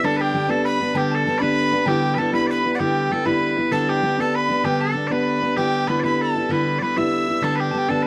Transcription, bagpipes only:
0.05 A4
0.17 B4
0.21 G4
0.50 A4
0.66 B4
0.97 G4
1.15 A4
1.38 B4 D5
1.88 G4
2.14 B4
2.19 A4
2.34 B4
2.47 B4 D5
2.75 D5
2.79 G4
3.12 A4
3.26 B4
3.72 A4
3.89 G4
4.20 A4
4.35 B4
4.65 G4
4.80 A4
5.07 D5
5.11 B4
5.57 G4
5.88 B4
6.00 B4 D5
6.22 A4
6.51 B4
6.79 B4 D5
6.97 E5
7.43 A4
7.56 B4
7.60 G4
7.88 A4
8.03 B4

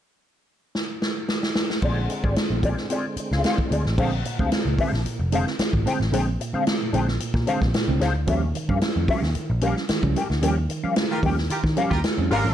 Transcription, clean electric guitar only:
1.83 C4 F4 G#4 D5
2.11 muted clean electric guitar stroke
2.24 C4 F4 G#4 D5
2.51 muted clean electric guitar stroke
2.63 C4 F4 G#4 D5
2.77 muted clean electric guitar stroke
2.90 C4 F4 G#4 D5
3.19 muted clean electric guitar stroke
3.33 C4 F4 G#4 F5
3.44 C4 F4 G#4 F5
3.59 muted clean electric guitar stroke
3.71 C4 F4 G#4 D5
3.85 muted clean electric guitar stroke
3.98 D4 G#4 C5 F5
4.12 muted clean electric guitar stroke
4.25 muted clean electric guitar stroke
4.39 D4 G#4 C5 F5
4.67 muted clean electric guitar stroke
4.79 D4 G#4 C5 F5
4.93 muted clean electric guitar stroke
5.19 muted clean electric guitar stroke
5.33 D4 G#4 C5 F5
5.47 muted clean electric guitar stroke
5.61 muted clean electric guitar stroke
5.86 D4 G#4 C5 G5
6.13 D4 G#4 C5 G5
6.27 muted clean electric guitar stroke
6.40 muted clean electric guitar stroke
6.54 D4 G#4 C5 F5
6.67 muted clean electric guitar stroke
6.81 muted clean electric guitar stroke
6.93 D4 G#4 C5 G5
7.08 muted clean electric guitar stroke
7.34 muted clean electric guitar stroke
7.47 D4 G#4 C5 F5
7.74 muted clean electric guitar stroke
7.88 muted clean electric guitar stroke
8.00 D4 G#4 C5 F5
8.15 muted clean electric guitar stroke
8.28 C#4 G4 A#4 F5
8.43 muted clean electric guitar stroke
8.55 muted clean electric guitar stroke
8.69 C#4 G4 A#4 F5
8.96 muted clean electric guitar stroke
9.08 C#4 G4 A#4 F5
9.23 muted clean electric guitar stroke
9.50 muted clean electric guitar stroke
9.62 C#4 G4 A#4 F5
9.76 muted clean electric guitar stroke
9.89 muted clean electric guitar stroke
10.16 C#4 G4 A#4 G5
10.30 muted clean electric guitar stroke
10.42 C#4 G4 A#4 G5
10.58 muted clean electric guitar stroke
10.70 muted clean electric guitar stroke
10.84 C#4 G4 A#4 F5
10.97 muted clean electric guitar stroke
11.12 muted clean electric guitar stroke
11.24 C#4 G4 A#4 G5
11.38 muted clean electric guitar stroke
11.64 muted clean electric guitar stroke
11.77 C#4 G4 A#4 F5
11.92 muted clean electric guitar stroke
12.04 muted clean electric guitar stroke
12.18 muted clean electric guitar stroke
12.31 C#4 G4 A#4 F5
12.46 muted clean electric guitar stroke

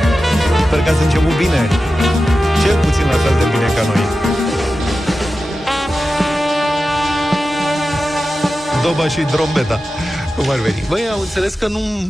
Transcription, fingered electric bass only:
0.03 D#2
0.45 D#2
0.87 D#2
1.43 D#2
1.86 D#2
2.28 D#2
2.70 D#2
3.12 D#2

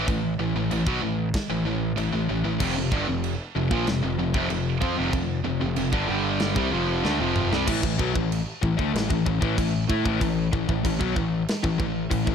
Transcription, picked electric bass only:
0.08 A1
0.39 A1
0.56 A1
0.72 A1
0.86 B1
1.03 A1
1.51 A1
1.65 A1
1.98 A1
2.13 A1
2.30 A1
2.45 A1
2.61 F1
2.77 F1
2.92 G1
3.09 F1
3.56 F1
3.71 A#1
3.88 F1
4.03 F1
4.19 F1
4.35 F1
4.50 F1
4.82 F2
4.99 F1
5.13 F1
5.46 F1
5.62 F1
5.78 F1
5.93 G1
6.10 G1
6.56 C2
6.73 F1
7.05 D2
7.20 F1
7.52 C2
7.68 A1
7.84 A1
7.99 B1
8.16 A1
8.63 A1
8.79 D2
8.94 A1
9.10 A1
9.27 A1
9.42 A1
9.58 A1
9.90 A2
10.06 A1
10.22 A1
10.53 A1
10.69 A1
10.85 A1
11.01 B1
11.17 A1
11.64 A1
11.80 A1
12.11 A1
12.27 A1

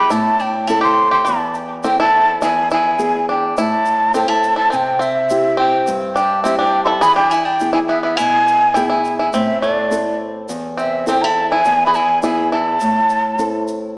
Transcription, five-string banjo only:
0.10 E4
0.39 D4
0.67 E4
0.81 G4
1.11 G4
1.25 E4
1.84 C4
2.00 E4
2.42 E4
2.72 E4
3.29 D4
3.58 E4
4.14 C4
4.28 E4
4.56 E4
4.70 C4
4.99 C4
5.57 C4
6.16 D4
6.44 C4
6.59 D4
6.86 E4 A4
7.01 G#4
7.16 D4
7.31 E4
7.45 D4
7.73 E4
7.89 B3
8.03 B3
8.17 E4
8.74 E4
8.90 E4
9.19 E4
9.34 C4
9.62 A3
10.77 C4
11.09 C4
11.24 E4
11.52 E4
11.87 G#4
11.95 E4
12.24 E4
12.52 E4

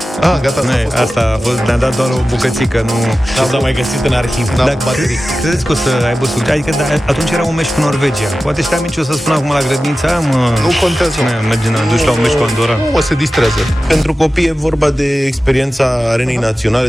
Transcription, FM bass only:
Already playing: G#1
0.62 F1
1.58 F1
1.82 F1
2.17 F1
2.54 F1
3.02 G#1
3.26 G#1
3.74 G#1
4.09 F1
4.46 F1
5.90 F1
6.38 F1
6.86 G#1
7.10 G#1
7.58 G#1
7.92 F1
8.30 F1
9.26 F1
9.50 F1
9.85 F1
10.22 F1
10.70 G#1
10.94 G#1
11.42 G#1
11.77 F1
12.14 F1
12.62 F1
13.69 F1

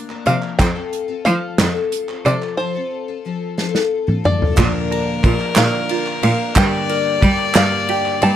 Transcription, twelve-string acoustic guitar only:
Already playing: A#3
0.09 A#3 D4 A#4
0.26 F3 A#3 D4 A#4
0.59 F3 C4 F4 A4
0.75 C4 F4 A4
1.08 C4 F4 A4
1.25 F3 C4 F4 A4
1.59 F3 C4 F4 A4
1.75 C4 F4 A4
2.08 C4 F4 A4
2.25 F3 C4 F4 A4
2.59 F3 C4 F4 A4
2.75 C4 F4 A4
3.08 C4 F4 A4
3.25 F3 C4 F4 A4
3.58 F3 C4 F4 A4
3.74 C4 F4 A4
4.07 C4 F4 A4
4.24 F3 C4 F4 A4
4.56 A#2 D3 F3 A#3 D4 A#4
5.24 F3 A#3 A#4
5.56 A#2 D3 F3 A#3 D4 A#4
6.22 F3 A#3 D4 A#4
6.56 G2 D3 G3 A#3 A#4
7.23 G3 A#3 D4 A#4
7.55 G2 D3 G3 A#3 A#4
8.22 G3 A#3 D4 A#4

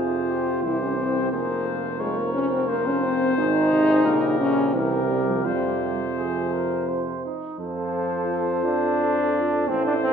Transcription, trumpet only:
Already playing: C5
0.64 C5
1.32 C5
2.00 C#5
2.68 C5
4.05 A#4
4.76 A#4
5.46 C5
7.59 C5
9.70 C5

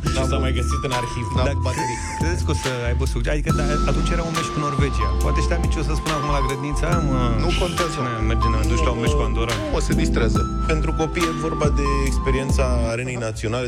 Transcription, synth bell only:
0.07 E6
0.71 D6
0.93 B5
1.78 A5
3.50 E6
4.36 D6
5.01 C6
6.14 D6
6.23 C6
6.32 B5
6.41 C6
6.93 E6
7.78 D6
8.42 C6
10.36 E6
11.21 D6
11.86 C6

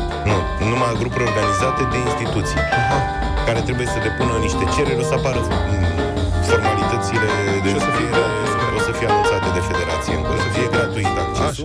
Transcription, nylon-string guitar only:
Already playing: D3 D4 F4 B4
0.29 C4 D#4 G4 D5
0.61 D#4 G4 D5
0.95 G3
1.12 D#4 G4 D5
1.60 D3 A3 C4 F#4
1.77 A3 C4 F#4
2.25 A2 A3 C4 F#4
2.72 B3 D4 G4
2.90 D3
3.23 B3 D4 G4
3.56 D3
3.73 B3 D4 G4
4.20 D#3 A#3 C4 G4
4.52 A#3 C4 G4
4.85 D#3 A#3 C4 G4
5.32 F3 G#3 D4
5.50 F2
5.97 F3 G#3 D4
6.16 F2
6.34 F3 G#3 D4
6.63 F3 B3 D4
6.81 G2
7.28 F3 B3 D4
7.46 D3
7.63 F3 B3 D4
8.11 C3 A#3 D#4 G4
8.42 A#3 D#4 G4
8.77 G2
8.93 A#3 D#4 G4
9.42 C3 A#3 D#4 G4
10.07 G2 A#3 D#4 G4
10.55 F3 A#3 D4
10.72 G2
11.05 F3 A#3 D4
11.39 D3 F3 A#3 D4

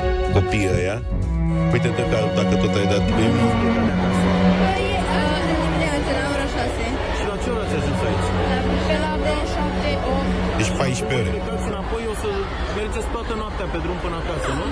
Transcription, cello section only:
0.28 F#2
0.69 F#2
1.10 F#2 E3
2.31 F#3
3.10 A#3
3.91 F#3
5.27 E3
5.77 D3
6.91 F#3

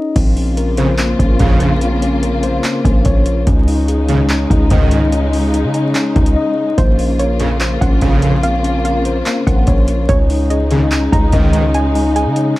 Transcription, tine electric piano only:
Already playing: C#4 D#4 G#4 D#5
0.16 C4
0.37 C#4
0.57 A#4
0.78 C5
0.98 A#3
1.19 C#4
1.40 F5
1.81 C4
2.02 C#4
2.23 A#4
2.43 C5
2.64 A#3
2.85 C#4
3.05 C#5
3.47 C#4
3.68 D#4
3.88 G#4
4.09 C#4
4.29 C#4
4.50 D#4
4.71 D#5
5.13 C#4
5.33 D#4
5.54 G#4
5.74 C#4
5.95 C#4
6.16 D#4
6.36 D#5
6.78 A#3
6.99 C#4
7.19 A#4
7.61 C5
7.81 C#4
8.02 F5
8.43 C4
8.64 C#4
8.85 A#4
9.05 C5
9.26 A#3
9.47 C#4
9.67 C#5
10.09 C#4
10.30 D#4
10.50 G#4
10.71 C#4
10.91 C#4
11.12 D#4
11.33 D#5
11.75 C#4
11.95 D#4
12.16 G#4
12.37 C#4

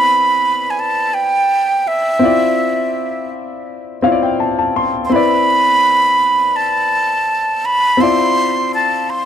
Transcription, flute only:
Already playing: B5
0.70 G#5
0.80 A5
1.14 G5
1.88 E5
5.05 C6
5.12 B5
6.56 A5
7.65 B5
8.01 C6
8.75 A5
9.10 C6

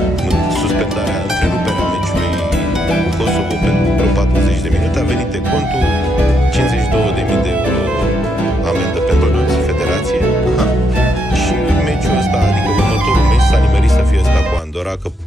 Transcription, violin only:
5.44 G5
5.67 F#5
5.81 G#5
6.04 B4
6.18 D5
6.40 F#5
6.54 G#5
6.77 F#5
6.91 E5
7.14 G4
7.28 B4
7.49 E5
7.64 D5
7.87 C5
8.01 B4
8.24 E4
8.38 G4
8.61 B4
8.75 C#5
8.96 B4
9.10 A4
9.33 G4
9.47 B4
9.68 C5
9.83 C#5
10.05 B4
10.21 A4
10.94 A5
11.16 G#5
11.30 G5
11.53 B4
11.67 D5
11.90 F#5
12.05 G5
12.26 F#5
12.42 F5
12.52 G#5
12.66 B5
12.78 D6
13.01 C6
13.16 B5
13.38 G5
14.25 D#5
14.46 C5

